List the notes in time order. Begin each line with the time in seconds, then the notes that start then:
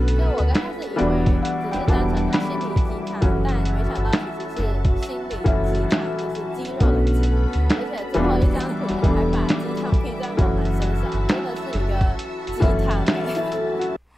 Already playing: B1 D3 A3 B3 C#4 F#4 A4 B4 B5
0.08 closed hi-hat
0.38 D2, closed hi-hat
0.55 finger snap, snare, closed hi-hat
0.82 closed hi-hat
0.96 E3 G3 B3 D4 F#4 D5 E5 D6, closed hi-hat
1.00 E1
1.26 kick, closed hi-hat
1.43 F#5, closed hi-hat
1.71 E1 G5, snare, closed hi-hat
1.88 E1 E3 F#3 B3 D4 F#4 A5, kick, closed hi-hat
1.95 G3
2.17 closed hi-hat
2.33 B5, finger snap, snare, closed hi-hat
2.61 closed hi-hat
2.76 kick, closed hi-hat
3.07 closed hi-hat
3.21 F#1 E3 F#3 A3 C#4 F#4 A5, kick, closed hi-hat
3.49 closed hi-hat
3.65 closed hi-hat
3.95 G1, closed hi-hat
4.13 finger snap, snare, closed hi-hat
4.40 closed hi-hat
4.56 F#1, snare, closed hi-hat
4.85 kick, closed hi-hat
5.03 closed hi-hat
5.31 F#1, closed hi-hat
5.44 F#1 E3 F#3 A3 C#4 E4, kick, closed hi-hat
5.75 closed hi-hat
5.91 finger snap, snare, closed hi-hat
6.19 closed hi-hat
6.35 closed hi-hat
6.65 closed hi-hat
6.80 B1 D3 A3 B3 C#4 F#4 A4 B4 B5, kick, closed hi-hat
7.07 closed hi-hat
7.23 closed hi-hat
7.53 D2, closed hi-hat
7.70 finger snap, snare, closed hi-hat
7.98 closed hi-hat
8.14 E1 E3 G3 B3 D4 F4 E5 D6, closed hi-hat
8.24 F#4
8.42 kick, closed hi-hat
8.60 closed hi-hat
8.89 E1, snare, closed hi-hat
9.03 E1 E3 G3 B3 D4 A4, kick, closed hi-hat
9.33 closed hi-hat
9.49 finger snap, snare, closed hi-hat
9.77 closed hi-hat
9.92 kick, closed hi-hat
10.23 closed hi-hat
10.37 F#1 E3 F#3 A3 C#4 F#4 A5, kick, closed hi-hat
10.65 closed hi-hat
10.82 closed hi-hat
11.12 G1, closed hi-hat
11.29 finger snap, snare, closed hi-hat
11.56 closed hi-hat
11.73 F#1, snare, closed hi-hat
12.01 kick, closed hi-hat
12.19 closed hi-hat
12.47 F#1, closed hi-hat
12.60 F#1 E3 F#3 A3 C#4 E4, kick, closed hi-hat
12.91 closed hi-hat
13.07 finger snap, snare, closed hi-hat
13.35 E4, closed hi-hat
13.52 A4, closed hi-hat
13.79 F#4, closed hi-hat